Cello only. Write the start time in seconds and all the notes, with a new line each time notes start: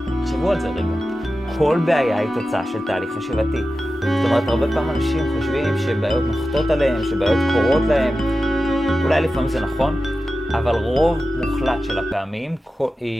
0.09 B3
0.79 A3
1.25 G3
1.72 B3
4.04 C#4
4.51 A3
4.74 B3
4.96 C#4
7.26 C#4
7.73 A3
7.96 A3
8.19 C#4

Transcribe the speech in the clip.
תחשבו על זה רגע. כל בעיה היא תוצאה של תהליך חשיבתי. זאת אומרת, הרבה פעמים אנשים חושבים שבעיות נוחתות עליהם, שבעיות קורות להם. אולי לפעמים זה נכון, אבל רוב מוחלט של הפעמים,